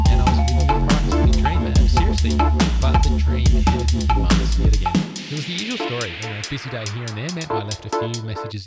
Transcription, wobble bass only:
X:1
M:4/4
L:1/8
Q:"Swing 16ths" 1/4=141
K:Dm
V:1 name="Wobble bass" clef=bass
D,,3 F,,,2 D,,2 D,, | D,,2 D,,3 D,,3- | D,,3 A,,,3 z2 | z8 |
z8 |]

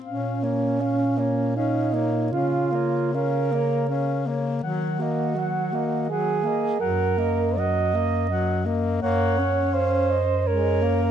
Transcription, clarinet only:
X:1
M:3/4
L:1/8
Q:1/4=82
K:Bbm
V:1 name="Clarinet"
f d f d f d | f d f d f d | g e g e g e | g e g e g e |
[K:Gblyd] g2 f e d2 |]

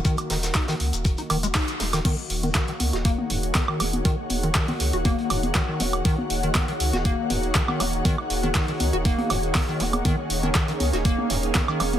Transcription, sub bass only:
X:1
M:4/4
L:1/16
Q:1/4=120
K:Ebm
V:1 name="Sub bass" clef=bass
z2 E,,,2 z2 D,, E,,,2 z E,,,2 z2 E,,,2 | z2 E,,,2 z2 D,, E,,,2 z E,,,2 z2 E,,,2 | z2 E,,,2 z2 D,, E,,,2 z E,,,2 z2 E,,,2 | z2 E,,,2 z2 D,, E,,,2 z E,,,2 z2 E,,,2 |
z2 E,,,2 z2 D,, E,,,2 z E,,,2 z2 E,,,2 | z2 E,,,2 z2 D,, E,,,2 z E,,,2 z2 E,,,2 |]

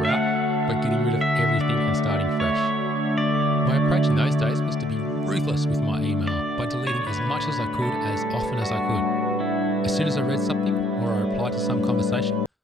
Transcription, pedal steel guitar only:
X:1
M:4/4
L:1/16
Q:1/4=77
K:Amix
V:1 name="Pedal steel guitar"
f6 e2 d4 c4 | d12 z4 | d3 c B4 A4 F4 | E12 z4 |]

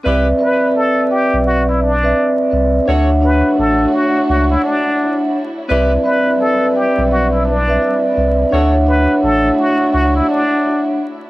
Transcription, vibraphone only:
X:1
M:4/4
L:1/16
Q:"Swing 16ths" 1/4=85
K:D
V:1 name="Vibraphone"
[=CBde]2 [CBde]8 z [CBde] [CBde]2 [CBde]2 | [Dcef]2 [Dcef]12 z2 | [=CBde]2 [CBde]8 z [CBde] [CBde]2 [CBde]2 | [Dcef]2 [Dcef]12 z2 |]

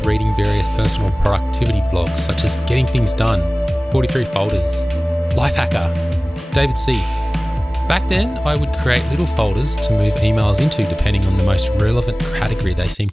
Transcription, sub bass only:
X:1
M:4/4
L:1/8
Q:"Swing 16ths" 1/4=74
K:Am
V:1 name="Sub bass" clef=bass
A,,,3 B,,,2 D,,2 A,,,- | A,,, z2 B,,, E,,3 z | A,,,3 B,,,2 D,,2 A,,,- | A,,, z2 B,,,2 E,,,3 |]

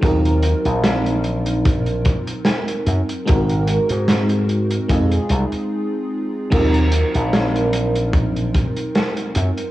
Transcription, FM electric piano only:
X:1
M:4/4
L:1/8
Q:"Swing 16ths" 1/4=74
K:Ebdor
V:1 name="FM electric piano"
[G,CEFB]8 | [A,CEGB]4 [A,CEFA]2 z2 | [G,CEFB]8 |]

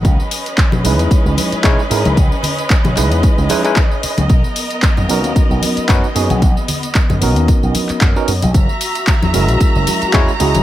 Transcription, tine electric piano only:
X:1
M:4/4
L:1/16
Q:"Swing 16ths" 1/4=113
K:B
V:1 name="Tine electric piano"
z6 [G,CDEB]6 [G,CDEc] z [G,CDEA]2 | z6 [G,CDEB]4 [G,CDEB] [G,CDEB] z4 | z6 [B,CDFA]6 [B,CDFB] z [B,CDFG]2 | z6 [B,CDFA]6- [B,CDFA] [B,CDFA] z2 |
z6 [G,CEFA]6 [G,CEFc] z [G,CEFG]2 |]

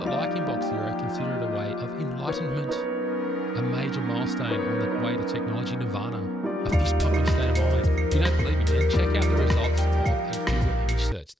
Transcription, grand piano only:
X:1
M:4/4
L:1/16
Q:1/4=108
K:Eb
V:1 name="Grand piano"
[G,EFd]3 [G,EFe]12- [G,EFe] | [=B,^D^A^c]3 [B,DAc]12- [B,DAc] | [=B,^D^A^c]3 [B,DA^d]8- [B,DAd]3 [G,EF=d]2 | [G,EFd]3 [G,EFe]12- [G,EFe] |
[G,EFd]3 [G,EFe]12- [G,EFe] |]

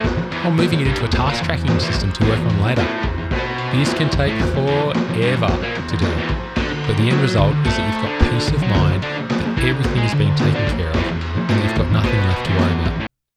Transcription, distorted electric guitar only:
X:1
M:4/4
L:1/16
Q:1/4=110
K:Dlyd
V:1 name="Distorted electric guitar" clef=bass
E,, z [E,,E,] z3 [=G,,=G,] E,,2 [^A,,^A,] E,, E,, E,, [E,,E,] z2 | [E,,E,] E,,2 z [A,,A,]2 E,, E,, [B,,B,]3 [E,,E,]3 E,, [A,,A,] | E,, z [E,,E,] z3 [=G,,=G,] E,,2 [^A,,^A,] E,, E,, E,, [E,,E,] z2 | [D,D] D,2 z [F,F]2 D, D, [A,A]3 [D,D]3 D, [F,F] |
D, z [D,D] z3 [E,E] D,2 [G,G] D, D, D, [D,D] z2 | [E,,E,] E,,2 z [A,,A,]2 E,, E,, [B,,B,]3 [E,,E,]3 E,, [A,,A,] |]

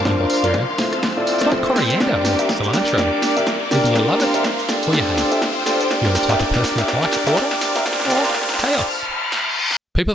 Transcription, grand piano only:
X:1
M:4/4
L:1/16
Q:"Swing 16ths" 1/4=123
K:Bblyd
V:1 name="Grand piano"
[DFBc]3 [DFBd] z2 [EFAc] z2 [EFAd]3 [EFAc] z3 | [DGBd]3 [DGBe] z2 [DGBd] z [DGBd]3 [DGBe] z2 [DGBd] z | [DGBd]3 [DGBe] z2 [DGAd] z [DGAd]3 [DGAe] z2 [DGAd] z | [DGBd]3 [DGBe] [DGBd]3 [DGBe] [DGBd]3 [DGBe] [DGBd]3 [DGBe] |
[DGBd]2 [DGBd]2 [DGBd]2 [DGAd]2 z8 |]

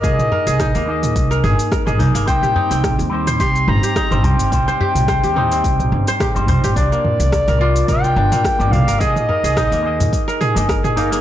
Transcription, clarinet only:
X:1
M:4/4
L:1/16
Q:"Swing 16ths" 1/4=107
K:Cm
V:1 name="Clarinet"
e12- e2 z2 | g6 z2 c'2 b4 g2- | g12- g2 z2 | d8 g6 f2 |
e12 z2 B A |]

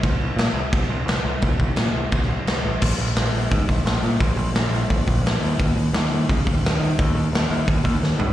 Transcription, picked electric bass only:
X:1
M:4/4
L:1/8
Q:1/4=173
K:Bbdor
V:1 name="Picked electric bass" clef=bass
C,, C,, B,, C,, C,, C,, C,, C,, | C,, C,, B,, C,, C,, C,, C,, =A,,, | B,,, B,,, B,,, B,,, A,, B,,, B,,, B,, | B,,, B,,, B,,, B,,, B,,, B,,, B,,, E,, |
E,, E,, E,, E,, D, E,, E,, E, | E,, E,, E,, E,, E,, E,, E,, A,, |]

